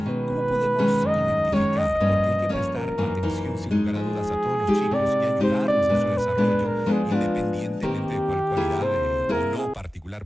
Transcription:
Already playing: D#3 G#3 C#4
0.06 B2 B4
0.79 D#3 G#3 C#4
1.03 F#2
1.07 D#5
1.52 D#3 G#3 C#4 C#5
1.79 D#5
2.00 G2 F3 A#3 C#4
2.49 F3 A#3 C#4 C#5
2.77 A#4
2.98 F#2 E3 A#3 D#4
3.23 E3 A#3 D#4
3.71 G#3 D#4
3.95 F3 G#4
4.68 G#3 D#4 G4
4.91 C3 D5
5.40 G#3 D#4 G4 C5
5.68 D5
5.89 A#2 G#3 B3 D4
6.18 B4
6.38 G#3 B3 D4
6.66 A#4
6.86 F3 G#3 B3 D4
6.92 G#4
7.10 G#3 B3 D4
7.15 F4
7.82 D#3 A#3 C4 G4
7.87 G4
8.57 A#3 E4 G#4
8.81 C3 C5
9.29 A#3 E4 G#4 A#4
9.58 G#4

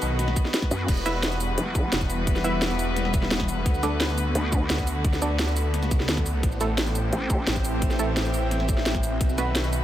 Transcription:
Already playing: D#3 B3 F#4 B4 D#5 F#5
0.02 B1, open hi-hat, shaker
0.19 snare, closed hi-hat
0.28 snare
0.36 kick, closed hi-hat, shaker
0.45 snare
0.54 snare, closed hi-hat
0.62 kick, snare, shaker
0.71 F#2, open hi-hat, shaker
0.88 E1 E3 G3, kick, closed hi-hat, crash
0.97 G3, shaker
1.06 E1 E4 B4 E5, snare, closed hi-hat, shaker
1.23 snare, closed hi-hat
1.32 shaker
1.40 open hi-hat, shaker
1.47 E5
1.58 E1, closed hi-hat
1.75 kick, closed hi-hat, shaker
1.92 E1, snare, closed hi-hat
2.01 kick, shaker
2.10 open hi-hat, shaker
2.27 kick, closed hi-hat
2.36 snare, shaker
2.44 E1 E4 B4 E5, closed hi-hat, shaker
2.62 snare, closed hi-hat
2.70 shaker
2.79 open hi-hat, shaker
2.96 snare, closed hi-hat
3.05 snare
3.14 kick, closed hi-hat, shaker
3.22 snare
3.31 E1, snare, closed hi-hat
3.40 kick, snare, shaker
3.48 open hi-hat, shaker
3.66 D2 D3 A3 F#4, kick, closed hi-hat
3.74 D5, shaker
3.83 D2 D4 A4 D5, snare, closed hi-hat, shaker
4.00 snare, closed hi-hat
4.05 A4, shaker
4.18 open hi-hat, shaker
4.35 D2, closed hi-hat
4.52 kick, closed hi-hat, shaker
4.70 D2, snare, closed hi-hat
4.78 kick, shaker
4.87 open hi-hat, shaker
5.05 kick, closed hi-hat
5.13 snare, shaker
5.22 D2 D4 A4 D5, closed hi-hat, shaker
5.39 snare, closed hi-hat
5.48 shaker
5.57 open hi-hat, shaker
5.74 snare, closed hi-hat
5.82 C#2, snare, shaker
5.91 kick, closed hi-hat, shaker
6.00 snare
6.09 D2, snare, closed hi-hat
6.17 kick, snare, shaker
6.26 open hi-hat, shaker
6.43 A1 E3 C4 G4 C5, kick, closed hi-hat
6.52 shaker
6.61 A1 A3 E4 A4 E5, snare, closed hi-hat, shaker
6.78 snare, closed hi-hat
6.87 shaker
6.95 open hi-hat, shaker
7.13 A1, closed hi-hat
7.30 G5, kick, closed hi-hat, shaker
7.47 A1, snare, closed hi-hat
7.56 kick, shaker
7.65 open hi-hat, shaker
7.82 kick, closed hi-hat
7.91 snare, shaker
7.99 A1 A3 E4 A4, closed hi-hat, shaker
8.17 snare, closed hi-hat
8.25 shaker
8.34 open hi-hat, shaker
8.51 snare, closed hi-hat
8.60 snare
8.69 kick, closed hi-hat, shaker
8.77 snare
8.86 A1, snare, closed hi-hat
8.95 kick, snare, shaker
9.03 open hi-hat, shaker
9.21 B1 D#3 B3 F#4 B4, kick, closed hi-hat
9.29 shaker
9.38 B1 B3 F#4 B4, snare, closed hi-hat, shaker
9.55 snare, closed hi-hat
9.64 shaker
9.73 open hi-hat, shaker

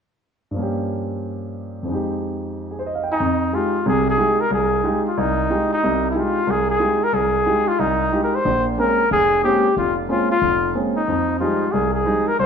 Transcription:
0.51 G2 F3
0.57 A#3 C#4
0.62 G4
1.83 F2 F3
1.88 G#3 D#4
1.94 G4
2.71 G#4
2.79 C5
2.86 D#5
2.95 F5
3.03 G5
3.12 D#4 G#5
3.20 F2
3.53 G#3 D#4 F4 G4
3.86 C2 C3 G#4
4.10 G#4
4.17 G#3 D#4 F4 G4
4.41 A#4
4.50 C2 G#4
4.84 G#3 D#4 F4 G4
5.08 F4
5.17 C2 D#4
5.50 G#3 D#4 F4 G4
5.73 D#4
5.84 C2 C3
6.11 E4
6.15 G#3 D#4 F4 G4
6.47 C2 G#4
6.70 G#4
6.79 G#3 D#4 F4 G4
7.03 A#4
7.13 C2 G#4
7.46 G#3 D#4 F4 G4
7.68 F4
7.79 C2 D#4
8.12 G#3 D#4 F4 G4
8.24 A#4
8.35 C5
8.45 A#1 A#2
8.78 G#3 A#3 C4 C#4 A#4
9.11 F1 G#4
9.43 G#3 A#3 C4 C#4 G4
9.77 F1 F4
10.09 G#3 A#3 C4 C#4 F4
10.32 F4
10.42 F1
10.74 G#3 A#3 C4 C#4
10.96 D#4
11.08 F2 F3
11.40 F3 G3 G#3 D#4 F4
11.72 C2 G#4
11.94 G#4
12.05 F3 G3 G#3 D#4
12.28 A#4
12.39 C2 C5

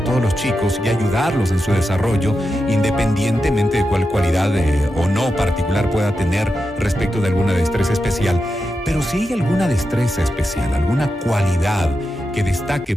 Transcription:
Already playing: A#2 D4 G4 D5 F5 G5
0.04 A#1 A#2 D4 F4 G4 D5 F5
0.27 G4
0.45 A#1 A#2 G4 D5 F5
0.70 F5
0.85 A#1 A#2 F4 G4 F5
0.90 G5
1.11 F5
1.27 A#1 A#2 D4 G4 D5 F5
1.51 G4
1.68 A#1 A#2 F4 G4 F5
1.91 D4
2.07 C#2 C#3 C#4 G#4 C#5 F5
2.49 C#2 C#3 F4 G#4 A#4 F5
2.75 G#4
2.92 C#2 C#3 G#4 F5
2.96 C6
3.18 F5
3.34 C#2 C#3 F4 G#4 F5 G#5
3.58 F5
3.76 C#2 C#3 G#4 F5
3.98 G#4
4.15 C#2 C#3 C#4 F4 G#4 C#5 F5
4.38 C4
4.52 C2 C3 D4 D5 F5
4.56 C3 A4
4.77 C4
4.93 C2 C3 D4 F4 A4 D5 F5
5.16 A4
5.34 C2 C3 A4 C5 F5
5.56 F5
5.74 C2 C3 F4 A4 F5 A5
5.97 F5
6.14 C2 C3 D4 A4 C5 D5 F5
6.35 A4
6.55 C2 C3 F4 A4 F5
6.76 C4
6.94 A#1 A#2 A#3 G4 A#4 F5
7.17 D4
7.36 A#1 A#2 F4 G4 F5
7.58 G4
7.77 A#1 A#2 G4 D5 F5
8.00 F5
8.19 A#1 A#2 F4 G4 D5 F5 G5
8.42 F5
8.60 A#1 A#2 G4 D5 F5
8.83 G4
8.99 A#1 A#2 F4 G4 F5
9.22 D4
9.39 A#1 A#2 D4 G4 A#4 D5 F5
9.61 D4
9.76 A#2 D4 F4 G4 D5 F5
9.80 A#1
10.00 G4
10.17 A#1 A#2 G4 F5
10.39 F5
10.56 A#1 A#2 F4 G4 F5 G5
10.79 F5
10.95 A#1 A#2 D4 G4 D5 F5
10.99 D5
11.19 G4
11.37 A#1 A#2 F4 G4 F5
11.58 D4
11.75 C#2 C#3 F4 G#4 F5
11.98 C4
12.16 C#2 C#3 F4 G#4 F5
12.40 G#4
12.58 C#2 C#3 G#4 C5 F5
12.80 F5

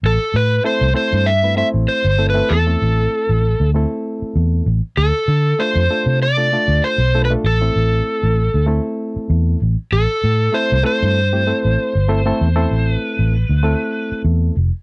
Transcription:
0.03 A1 A4
0.34 A2 B4
0.64 A3 C4 E4 A4 C5
0.81 C2
0.94 A3 C4 E4 A4 C5
1.13 G2
1.26 E5
1.43 A3 C4 E4 B4
1.56 A3 C4 E4 C5 E5
1.74 A1
1.88 C5
2.05 G1
2.18 A3 C4 E4 A4
2.30 B4
2.34 A3 C4 E4 A4
2.49 E2 A4
2.67 A3 C4 E4 A4
2.82 A1
3.29 A1
3.60 D2
3.75 A3 C4 E4 A4
4.22 muted fingered electric bass stroke
4.36 E2
4.66 A1
4.97 D2 A4
5.28 D3
5.59 A3 D4 F4 A4 C5
5.75 F2
5.91 A3 D4 F4 A4
6.06 C3
6.22 D5
6.37 A3 D4 F4 A4
6.53 A3 D4 F4 A4
6.68 D2
6.84 C5
6.98 B1
7.14 A3 D4 F4 A4
7.25 B4
7.30 A3 D4 F4 A4
7.44 A1 A4
7.61 A3 C4 E4 A4
7.76 A1
8.23 A1
8.54 D2
8.66 A3 C4 E4 A4
9.16 muted fingered electric bass stroke
9.30 E2
9.62 A1
9.92 A1 A4
10.24 A2
10.52 A3 C4 E4 A4 C5
10.72 C2
10.83 A3 C4 E4 A4 C5
11.03 G2
11.33 A3 C4 E4 G4
11.47 A3 C4 E4 A4
11.65 A1
11.95 G1
12.08 A3 C4 E4 A4
12.26 A3 C4 E4 A4
12.41 E2
12.55 A3 C4 E4 A4
12.71 A1
12.94 B4
13.19 A1
13.49 D2
13.63 A3 C4 E4 A4
14.12 muted fingered electric bass stroke
14.24 E2
14.57 F1

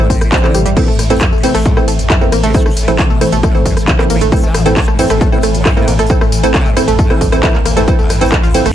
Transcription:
Already playing: A2 E3
0.00 E3 A3 C4
0.10 A1 C4, kick, open hi-hat, tambourine
0.21 A1, cross-stick, closed hi-hat, tambourine
0.32 C4, kick, clap, closed hi-hat, tambourine
0.43 E3 A3 C4, clap, tambourine
0.54 A1 G3, cross-stick, open hi-hat, tambourine
0.66 A1 G3, closed hi-hat, tambourine
0.77 A2 E3 A3 C4, kick, closed hi-hat, tambourine, crash
0.88 A1 A3, tambourine
0.99 A1, cross-stick, open hi-hat, ride, tambourine
1.10 A1 E3 A3 C4, closed hi-hat, tambourine
1.21 kick, cross-stick, clap, closed hi-hat, tambourine
1.32 A1 A3, tambourine
1.43 E3 A3 C4, open hi-hat, ride, tambourine
1.54 A1 A3, cross-stick, closed hi-hat, tambourine
1.65 A3, kick, closed hi-hat, tambourine
1.77 A1 E3 A3 C4, cross-stick, tambourine
1.88 A1 A3, open hi-hat, ride, tambourine
1.99 A1, closed hi-hat, tambourine
2.10 E4, kick, cross-stick, clap, closed hi-hat, tambourine
2.21 E3 A3 A#3 C4, tambourine
2.32 A1 A#3, cross-stick, open hi-hat, ride, tambourine
2.43 A1 A3, closed hi-hat, tambourine
2.54 E3 A3 C4, kick, closed hi-hat, tambourine
2.66 A1 A3, cross-stick, tambourine
2.77 A1, open hi-hat, ride, tambourine
2.88 A1 E3 A3 C4, cross-stick, closed hi-hat, tambourine
2.99 kick, clap, closed hi-hat, tambourine
3.10 A1 A3, tambourine
3.21 E3 A3 C4, cross-stick, open hi-hat, ride, tambourine
3.32 A1 A3, closed hi-hat, tambourine
3.43 A3, kick, cross-stick, closed hi-hat, tambourine
3.54 A1 E3 A3 C4, tambourine
3.65 A1 A3, kick, open hi-hat, ride, tambourine
3.77 A1, cross-stick, closed hi-hat, tambourine
3.88 E4, kick, clap, closed hi-hat, tambourine
3.99 E3 A3 A#3 C4, cross-stick, clap, tambourine
4.10 A1 A#3, open hi-hat, ride, tambourine
4.21 A1 A3, closed hi-hat, tambourine
4.32 E3 A3 C4, kick, cross-stick, closed hi-hat, tambourine
4.43 A1 A3, tambourine
4.54 A1, cross-stick, open hi-hat, ride, tambourine
4.66 A1 E3 A3 C4, closed hi-hat, tambourine
4.77 kick, clap, closed hi-hat, tambourine
4.88 A1 A3, cross-stick, tambourine
4.99 E3 A3 C4, open hi-hat, ride, tambourine
5.10 A1 A3, cross-stick, closed hi-hat, tambourine
5.21 A3, kick, closed hi-hat, tambourine
5.32 A1 E3 A3 C4, tambourine
5.43 A1 A3, cross-stick, open hi-hat, ride, tambourine
5.55 A1, closed hi-hat, tambourine
5.65 E4, kick, cross-stick, clap, closed hi-hat, tambourine
5.77 E3 A3 A#3 C4, tambourine
5.88 A1 A#3, open hi-hat, ride, tambourine
5.99 A1 A3, cross-stick, closed hi-hat, tambourine
6.10 E3 A3 C4, kick, closed hi-hat, tambourine
6.21 A1 A3, cross-stick, tambourine
6.32 A1, open hi-hat, ride, tambourine
6.43 A1 E3 A3 C4, closed hi-hat, tambourine
6.54 kick, cross-stick, clap, closed hi-hat, tambourine
6.66 A1 A3, tambourine
6.77 E3 A3 C4, cross-stick, open hi-hat, ride, tambourine
6.88 A1 A3, closed hi-hat, tambourine
6.99 A3, kick, closed hi-hat, tambourine
7.10 A1 E3 A3 C4, cross-stick, tambourine
7.21 A1 A3, kick, open hi-hat, ride, tambourine
7.32 A1 E3 A3 C4, cross-stick, closed hi-hat, tambourine
7.43 E3 A3 C4 E4, kick, clap, closed hi-hat, tambourine
7.54 A#3, clap, tambourine
7.65 A1 A#3, cross-stick, open hi-hat, ride, tambourine
7.77 A1 E3 A3 C4, closed hi-hat, tambourine
7.88 E3 A3 C4, kick, closed hi-hat, tambourine
7.99 A1 A3, tambourine
8.10 A1, cross-stick, open hi-hat, ride, tambourine
8.21 A1 E3 A3 C4, closed hi-hat, tambourine
8.32 kick, cross-stick, clap, closed hi-hat, tambourine
8.43 A1 F4, tambourine
8.54 E3 A3 C4, open hi-hat, ride, tambourine
8.65 A1 A3, cross-stick, closed hi-hat, tambourine

